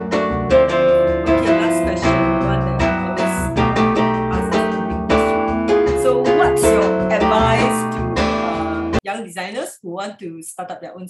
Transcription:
0.00 0.48 F#2 medium
0.11 0.48 A3 soft
0.11 0.49 D4 medium
0.11 0.49 F#4 medium
0.11 cross-stick medium
0.11 closed hi-hat soft
0.30 0.48 C2 medium
0.30 kick medium
0.30 closed hi-hat soft
0.49 0.85 D2 medium
0.49 1.25 D3 medium
0.49 0.61 F3 medium
0.49 0.61 C4 medium
0.49 0.62 E4 medium
0.49 kick medium
0.49 closed hi-hat soft
0.68 1.25 F3 medium
0.68 1.25 C4 medium
0.68 1.26 E4 medium
0.68 cross-stick medium
0.68 closed hi-hat soft
0.87 1.23 D2 medium
0.87 closed hi-hat soft
1.07 kick medium
1.07 closed hi-hat soft
1.26 1.44 G1 medium
1.26 2.01 G2 medium
1.26 1.38 F3 soft
1.26 1.38 B3 soft
1.26 1.38 E4 medium
1.26 kick medium
1.26 closed hi-hat soft
1.45 2.00 F3 medium
1.45 2.00 B3 medium
1.45 2.01 E4 medium
1.45 cross-stick medium
1.45 closed hi-hat soft
1.64 closed hi-hat soft
1.83 2.01 G2 medium
1.83 kick soft
1.83 closed hi-hat soft
2.02 2.38 C2 loud
2.02 2.78 C3 medium
2.02 2.77 F#3 medium
2.02 2.77 B3 medium
2.02 2.77 E4 medium
2.02 kick medium
2.02 cross-stick medium
2.02 closed hi-hat soft
2.22 closed hi-hat soft
2.40 2.77 C2 medium
2.40 closed hi-hat soft
2.60 closed hi-hat soft
2.79 2.97 G2 medium
2.79 3.54 G2 medium
2.79 3.15 F#3 medium
2.79 3.15 B3 medium
2.79 3.15 E4 medium
2.79 kick medium
2.79 cross-stick medium
2.79 closed hi-hat soft
2.98 closed hi-hat soft
3.17 3.44 F#3 medium
3.17 3.44 B3 medium
3.17 3.44 E4 medium
3.17 cross-stick medium
3.17 closed hi-hat soft
3.37 3.55 C2 medium
3.37 kick soft
3.37 closed hi-hat soft
3.56 3.92 B1 medium
3.56 4.31 B2 medium
3.56 3.68 A3 medium
3.56 3.68 D#4 medium
3.56 3.68 G4 medium
3.56 kick medium
3.56 closed hi-hat soft
3.75 3.92 A3 medium
3.75 3.92 D#4 medium
3.75 3.92 G4 medium
3.75 cross-stick medium
3.94 4.30 B1 medium
3.94 4.50 A3 medium
3.94 4.50 D#4 medium
3.94 4.50 G4 medium
3.94 closed hi-hat soft
4.14 closed hi-hat soft
4.32 4.51 F#2 medium
4.32 5.09 F#2 medium
4.32 kick medium
4.32 closed hi-hat soft
4.52 5.07 A3 medium
4.52 5.07 D#4 medium
4.52 5.08 G4 medium
4.52 cross-stick medium
4.52 closed hi-hat soft
4.71 closed hi-hat soft
4.90 5.08 D#2 medium
4.90 kick soft
4.90 closed hi-hat soft
5.09 5.45 E2 loud
5.09 5.85 E3 medium
5.09 5.48 A3 medium
5.09 5.48 D4 medium
5.09 5.49 G4 medium
5.09 kick medium
5.09 cross-stick medium
5.09 closed hi-hat medium
5.29 closed hi-hat soft
5.47 5.83 E2 medium
5.47 closed hi-hat soft
5.68 6.22 B3 medium
5.68 6.22 F4 medium
5.68 6.23 G#4 medium
5.68 closed hi-hat soft
5.86 6.04 C#2 loud
5.86 6.62 C#3 soft
5.86 kick medium
5.86 cross-stick medium
5.86 closed hi-hat soft
6.05 closed hi-hat soft
6.24 6.61 B3 medium
6.24 6.61 F4 medium
6.24 6.61 G#4 medium
6.24 cross-stick medium
6.24 closed hi-hat soft
6.43 6.62 C#2 medium
6.43 kick soft
6.43 closed hi-hat soft
6.62 6.98 F#2 loud
6.62 7.38 F#3 medium
6.62 7.18 C4 medium
6.62 7.18 E4 medium
6.62 7.18 A4 medium
6.62 kick medium
6.62 closed hi-hat soft
6.81 cross-stick medium
6.81 closed hi-hat soft
7.00 7.36 F#2 loud
7.00 closed hi-hat soft
7.20 7.56 A3 medium
7.20 7.56 D#4 medium
7.20 7.56 G4 medium
7.20 kick medium
7.20 closed hi-hat soft
7.39 7.57 B1 loud
7.39 8.14 B2 medium
7.39 kick medium
7.39 closed hi-hat soft
7.58 8.14 A3 medium
7.58 8.14 D#4 medium
7.58 8.14 G4 medium
7.58 cross-stick medium
7.58 closed hi-hat soft
7.77 closed hi-hat soft
7.96 8.15 B1 medium
7.96 kick soft
7.96 closed hi-hat soft
8.16 8.52 E2 medium
8.16 8.92 E3 medium
8.16 8.91 A3 medium
8.16 8.91 D4 soft
8.16 8.91 G4 medium
8.16 kick medium
8.16 cross-stick medium
8.16 crash medium
8.35 closed hi-hat soft
8.54 8.90 E2 medium
8.54 closed hi-hat soft
8.74 closed hi-hat soft
8.93 8.99 B1 loud
8.93 8.99 B2 medium
8.93 8.99 A3 soft
8.93 8.99 D4 soft
8.93 8.99 G4 medium
8.93 kick medium
8.93 cross-stick medium
8.93 closed hi-hat soft

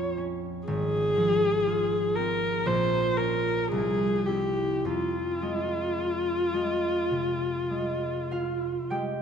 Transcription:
0.00 0.56 A#1 soft
0.00 0.71 F2 soft
0.00 1.16 F3 soft
0.00 0.16 C#4 soft
0.00 1.65 F4 soft
0.00 0.17 C#5 medium
0.17 0.71 C#4 soft
0.68 2.70 G#1 soft
0.68 2.17 G#4 medium
1.17 3.75 F3 soft
1.67 3.17 F4 soft
2.15 2.70 C4 soft
2.15 2.68 A#4 medium
2.66 3.75 A#1 soft
2.66 3.18 C5 medium
3.17 3.76 C#4 soft
3.17 3.76 F4 soft
3.17 3.71 A#4 medium
3.71 4.89 C2 soft
3.71 4.27 G#4 medium
4.26 8.18 C4 soft
4.26 4.90 E4 soft
4.26 4.87 G4 soft
4.85 8.75 F2 soft
4.85 8.91 F4 soft
5.42 6.52 G#3 soft
5.98 8.31 F4 soft
6.54 7.69 G#3 soft
7.11 9.22 C3 soft
7.70 8.90 G#3 soft
8.31 9.22 F4 soft
8.31 9.22 F5 soft
8.90 9.22 G#3 soft
8.90 9.22 G4 soft
8.90 9.22 G5 soft

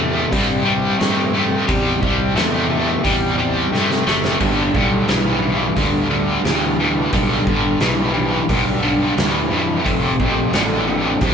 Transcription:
0.00 0.25 E2 medium
0.00 0.28 C3 medium
0.00 0.29 A3 medium
0.00 1.65 D#4 medium
0.00 1.65 E4 medium
0.00 1.66 G4 medium
0.00 1.65 A#5 medium
0.31 0.93 G2 medium
0.31 0.62 C3 medium
0.31 0.62 G3 medium
0.31 kick medium
0.31 open hi-hat medium
0.65 0.96 C3 medium
0.65 0.96 G3 medium
0.99 1.61 G2 medium
0.99 1.30 C3 medium
0.99 1.30 A3 medium
0.99 snare medium
0.99 open hi-hat soft
1.33 1.64 C3 medium
1.33 1.64 A3 medium
1.67 1.99 E2 medium
1.67 1.98 C3 medium
1.67 1.98 G3 loud
1.67 4.37 D#4 medium
1.67 4.37 E4 medium
1.67 4.37 G4 medium
1.67 4.37 A#5 medium
1.67 kick loud
1.67 open hi-hat soft
2.01 2.33 C2 medium
2.01 2.32 C3 medium
2.01 2.32 G3 medium
2.01 kick medium
2.35 2.97 E2 medium
2.35 2.66 C3 medium
2.35 2.66 A3 medium
2.35 snare loud
2.35 open hi-hat medium
2.69 3.00 C3 medium
2.69 3.00 A3 medium
3.04 3.65 E2 medium
3.04 3.34 C3 medium
3.04 3.35 G3 medium
3.04 kick medium
3.04 open hi-hat medium
3.38 3.68 C3 medium
3.38 3.69 G3 medium
3.71 4.02 G2 medium
3.71 4.02 C3 medium
3.71 4.02 A3 medium
3.71 snare soft
3.91 snare medium
4.07 4.37 F#1 medium
4.07 4.37 C3 medium
4.07 4.37 A3 medium
4.07 snare medium
4.24 snare medium
4.40 4.71 G1 medium
4.40 4.70 G2 medium
4.40 4.71 D3 medium
4.40 4.63 C4 medium
4.40 4.63 D#4 medium
4.40 4.63 F#4 medium
4.40 4.63 B4 medium
4.40 kick medium
4.40 open hi-hat soft
4.40 crash medium
4.62 7.10 B3 medium
4.62 7.09 D4 medium
4.62 7.09 A#4 medium
4.62 7.09 F5 medium
4.74 5.05 B1 medium
4.74 5.04 G2 medium
4.74 5.05 D3 medium
4.74 kick medium
5.08 5.70 B1 medium
5.08 5.38 G2 medium
5.08 5.39 E3 medium
5.08 snare loud
5.08 open hi-hat soft
5.41 5.72 G2 medium
5.41 5.73 E3 medium
5.76 6.38 D2 medium
5.76 6.06 G2 medium
5.76 6.07 D3 medium
5.76 kick medium
5.76 open hi-hat medium
6.10 6.41 G2 medium
6.10 6.41 D3 medium
6.44 7.05 D2 medium
6.44 6.75 G2 medium
6.44 6.75 E3 medium
6.44 snare medium
6.44 open hi-hat soft
6.79 7.09 G2 medium
6.79 7.09 E3 medium
7.13 7.43 B1 medium
7.13 7.43 G2 medium
7.13 7.44 D3 loud
7.13 9.84 D4 medium
7.13 9.84 A#4 medium
7.13 9.84 B4 medium
7.13 9.84 F5 medium
7.13 kick medium
7.13 open hi-hat soft
7.47 7.77 G1 medium
7.47 7.77 G2 medium
7.47 7.78 D3 medium
7.47 kick medium
7.80 8.42 B1 medium
7.80 8.11 G2 medium
7.80 8.11 E3 medium
7.80 snare loud
7.80 open hi-hat medium
8.14 8.45 G2 medium
8.14 8.45 E3 medium
8.48 9.10 B1 medium
8.48 8.79 G2 medium
8.48 8.80 D3 medium
8.48 kick medium
8.48 open hi-hat medium
8.82 9.13 G2 medium
8.82 9.13 D3 medium
9.17 9.48 D2 medium
9.17 9.47 G2 medium
9.17 9.48 E3 medium
9.17 snare loud
9.17 open hi-hat medium
9.50 9.82 F2 medium
9.50 9.81 G2 medium
9.50 9.82 E3 medium
9.84 10.16 F1 medium
9.84 10.15 F2 medium
9.84 10.16 C3 medium
9.84 10.09 A#3 medium
9.84 10.09 C#4 medium
9.84 10.09 E4 medium
9.84 10.09 A4 medium
9.84 kick medium
9.84 open hi-hat soft
10.09 11.33 A3 medium
10.09 11.33 C4 medium
10.09 11.33 G#4 medium
10.09 11.33 D#5 medium
10.19 10.50 A#1 medium
10.19 10.50 F2 medium
10.19 10.50 C3 medium
10.19 kick medium
10.53 11.14 A1 medium
10.53 10.84 F2 medium
10.53 10.84 D3 medium
10.53 snare loud
10.53 open hi-hat medium
10.87 11.18 F2 medium
10.87 11.18 D3 medium
11.21 11.33 C2 medium
11.21 11.33 F2 medium
11.21 11.33 C3 medium
11.21 kick medium
11.21 open hi-hat medium

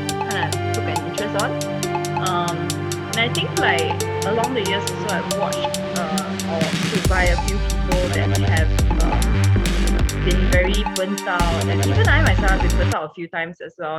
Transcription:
0.00 6.57 G2 medium
0.00 6.57 D3 medium
0.00 6.57 D4 medium
0.00 6.61 G4 medium
0.00 6.61 D5 medium
0.00 6.61 G5 medium
0.00 riser medium
0.09 6.57 F4 medium
0.09 0.35 G4 loud
0.09 closed hi-hat medium
0.21 low woodblock medium
0.31 closed hi-hat soft
0.43 low woodblock medium
0.53 1.10 F4 loud
0.53 closed hi-hat medium
0.74 closed hi-hat soft
0.96 closed hi-hat medium
0.96 low woodblock medium
1.18 1.75 D4 medium
1.18 closed hi-hat medium
1.39 closed hi-hat medium
1.61 closed hi-hat medium
1.83 3.49 F4 medium
1.83 closed hi-hat medium
1.95 low woodblock medium
2.05 closed hi-hat soft
2.17 low woodblock medium
2.26 closed hi-hat medium
2.48 closed hi-hat soft
2.70 closed hi-hat medium
2.92 closed hi-hat medium
3.13 closed hi-hat medium
3.35 closed hi-hat soft
3.57 3.83 G4 loud
3.57 closed hi-hat medium
3.69 low woodblock medium
3.79 closed hi-hat medium
3.90 low woodblock medium
4.00 4.58 A4 loud
4.00 closed hi-hat medium
4.22 closed hi-hat medium
4.44 closed hi-hat medium
4.44 low woodblock medium
4.66 5.23 A#4 medium
4.66 closed hi-hat medium
4.87 closed hi-hat medium
5.09 closed hi-hat medium
5.31 6.61 D5 loud
5.31 closed hi-hat medium
5.43 low woodblock medium
5.53 closed hi-hat medium
5.64 low woodblock medium
5.74 closed hi-hat medium
5.96 closed hi-hat medium
6.18 closed hi-hat medium
6.40 closed hi-hat medium
6.61 snare medium
6.73 snare medium
6.83 snare medium
6.95 snare medium
7.05 7.25 G1 medium
7.05 12.94 G3 medium
7.05 12.94 D4 medium
7.05 12.94 G4 medium
7.05 12.94 D5 medium
7.05 10.51 G5 medium
7.05 kick loud
7.05 closed hi-hat medium
7.05 crash loud
7.05 impact medium
7.17 low woodblock medium
7.26 closed hi-hat medium
7.38 low woodblock medium
7.48 closed hi-hat medium
7.70 closed hi-hat medium
7.92 8.02 G1 loud
7.92 snare loud
7.92 closed hi-hat medium
7.92 low woodblock medium
8.04 8.45 G2 loud
8.13 closed hi-hat medium
8.35 closed hi-hat medium
8.47 8.89 G2 loud
8.57 kick medium
8.57 closed hi-hat medium
8.79 kick loud
8.79 closed hi-hat medium
8.90 9.10 F1 loud
8.90 low woodblock medium
9.00 closed hi-hat medium
9.12 9.32 A1 loud
9.12 low woodblock medium
9.22 closed hi-hat medium
9.34 9.54 G2 medium
9.44 closed hi-hat medium
9.56 9.97 G1 loud
9.66 snare loud
9.66 closed hi-hat medium
9.87 closed hi-hat medium
9.99 10.19 G1 loud
9.99 kick medium
10.09 closed hi-hat medium
10.21 10.51 G1 loud
10.31 closed hi-hat medium
10.53 10.73 G1 medium
10.53 12.94 A#5 medium
10.53 kick loud
10.53 closed hi-hat medium
10.64 low woodblock medium
10.74 closed hi-hat medium
10.86 low woodblock medium
10.96 closed hi-hat medium
11.18 closed hi-hat medium
11.40 11.49 G1 loud
11.40 snare loud
11.40 closed hi-hat medium
11.40 low woodblock medium
11.51 11.93 G2 loud
11.61 closed hi-hat medium
11.83 closed hi-hat medium
11.95 12.36 G2 loud
12.05 kick medium
12.05 closed hi-hat medium
12.27 kick loud
12.27 closed hi-hat medium
12.38 12.58 F1 loud
12.38 low woodblock medium
12.48 closed hi-hat medium
12.60 12.80 A1 loud
12.60 low woodblock medium
12.70 closed hi-hat medium
12.82 12.94 G2 medium

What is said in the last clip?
kind of took an interest on. Um, and I think like along the years also I've watched uh, or stood by a few people that have um, been very burnt out. And even I myself have been burnt out a few times as well.